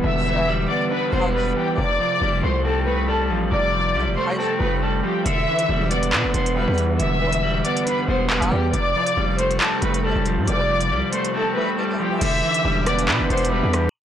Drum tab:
CC |------------------------------------------------|------------------------------------------------|------------------------------------------------|------------------------------------------------|
HH |------------------------------------------------|------------------------------------------------|------------------------------------------------|x--------x--------x--x--------x--x--------x-----|
CP |------------------------------------------------|------------------------------------------------|------------------------------------------------|------------------------x-----------------------|
SD |------------------------------------------------|------------------------------------------------|------------------------------------------------|------------------------------------------------|

CC |------------------------------------------------|------------------------------------------------|------------------------------------------------|x-----------------------------------------------|
HH |x--------x--------x--x--x--------------x--------|x--------x--------x--x--------x--x--------x-----|x--------x--------x--x--------------------------|x--------x--------x--x--------x-x-x-------x-----|
CP |------------------------------------x-----------|------------------------x-----------------------|------------------------------------------------|------------------------x-----------------------|
SD |------------------------------------------------|------------------------------------------------|------------------------------------------------|------------------r-----------------------r-----|